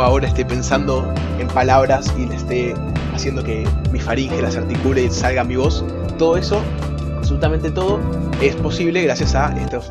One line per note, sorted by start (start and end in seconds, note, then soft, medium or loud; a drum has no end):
0.00 0.97 C2 medium
0.00 0.67 G3 medium
0.00 0.67 C4 medium
0.00 0.67 D4 medium
0.00 0.68 E4 medium
0.00 2.02 G4 medium
0.00 0.68 A4 medium
0.00 2.02 C5 medium
0.00 2.02 A5 medium
0.00 9.18 E6 medium
0.07 kick loud
0.07 closed hi-hat soft
0.07 cabasa medium
0.27 kick loud
0.27 closed hi-hat medium
0.27 cabasa soft
0.51 closed hi-hat soft
0.51 cabasa soft
0.71 2.01 G3 medium
0.71 2.01 C4 medium
0.71 2.02 D4 medium
0.71 2.02 E4 medium
0.71 2.02 C5 loud
0.71 closed hi-hat medium
0.96 1.54 E2 loud
0.96 closed hi-hat soft
0.96 cabasa medium
1.16 snare loud
1.16 closed hi-hat medium
1.16 cabasa soft
1.41 closed hi-hat soft
1.41 cabasa soft
1.61 1.80 G1 medium
1.61 closed hi-hat soft
1.86 closed hi-hat soft
1.86 cabasa soft
2.05 2.66 D2 medium
2.05 4.25 F3 medium
2.05 9.19 F3 medium
2.05 4.25 C4 medium
2.05 4.25 D4 medium
2.05 4.26 E4 medium
2.05 4.26 A4 medium
2.05 9.19 D5 medium
2.05 kick loud
2.05 closed hi-hat medium
2.05 cabasa soft
2.31 closed hi-hat soft
2.31 cabasa soft
2.51 closed hi-hat medium
2.76 4.22 D2 medium
2.76 closed hi-hat soft
2.76 cabasa medium
2.96 snare loud
2.96 closed hi-hat medium
2.96 cabasa soft
3.20 closed hi-hat soft
3.20 cabasa soft
3.40 closed hi-hat medium
3.65 kick loud
3.65 closed hi-hat soft
3.65 cabasa soft
3.85 kick loud
3.85 closed hi-hat medium
3.85 cabasa soft
4.10 snare soft
4.10 closed hi-hat soft
4.10 cabasa soft
4.28 6.02 F2 medium
4.28 5.59 F3 medium
4.28 5.59 C4 medium
4.28 5.60 D4 medium
4.28 5.60 E4 medium
4.28 5.60 B4 loud
4.28 closed hi-hat medium
4.54 closed hi-hat soft
4.54 cabasa medium
4.75 snare loud
4.75 closed hi-hat medium
4.75 cabasa soft
4.99 closed hi-hat soft
4.99 cabasa soft
5.19 kick medium
5.19 closed hi-hat soft
5.44 closed hi-hat soft
5.44 cabasa soft
5.63 7.83 F3 medium
5.63 7.83 C4 medium
5.63 7.84 D4 medium
5.63 7.84 E4 medium
5.63 7.84 A4 medium
5.63 9.19 D6 medium
5.63 kick loud
5.63 closed hi-hat medium
5.63 cabasa soft
5.89 closed hi-hat soft
5.89 cabasa soft
6.09 closed hi-hat medium
6.33 7.81 D2 medium
6.33 closed hi-hat soft
6.33 cabasa soft
6.53 snare loud
6.53 closed hi-hat medium
6.53 cabasa soft
6.78 closed hi-hat soft
6.78 cabasa soft
6.98 closed hi-hat medium
7.23 kick loud
7.23 closed hi-hat soft
7.23 cabasa medium
7.43 kick loud
7.43 closed hi-hat medium
7.43 cabasa soft
7.68 closed hi-hat soft
7.68 cabasa soft
7.87 8.48 D2 loud
7.87 9.17 F3 medium
7.87 9.18 C4 medium
7.87 9.18 D4 medium
7.87 9.18 E4 medium
7.87 9.19 B4 loud
7.87 closed hi-hat medium
8.13 closed hi-hat soft
8.13 cabasa medium
8.33 snare loud
8.33 closed hi-hat medium
8.33 cabasa soft
8.58 8.73 A1 loud
8.58 closed hi-hat soft
8.58 cabasa soft
8.78 closed hi-hat soft
9.02 closed hi-hat soft
9.02 cabasa soft
9.21 9.69 C2 medium
9.21 9.69 G3 medium
9.21 9.69 C4 medium
9.21 9.69 D4 medium
9.21 9.69 E4 medium
9.21 9.69 G4 medium
9.21 9.69 A4 medium
9.21 9.69 C5 medium
9.21 9.69 A5 medium
9.21 9.69 E6 medium
9.21 kick loud
9.21 closed hi-hat medium
9.21 cabasa soft
9.47 closed hi-hat soft
9.47 cabasa soft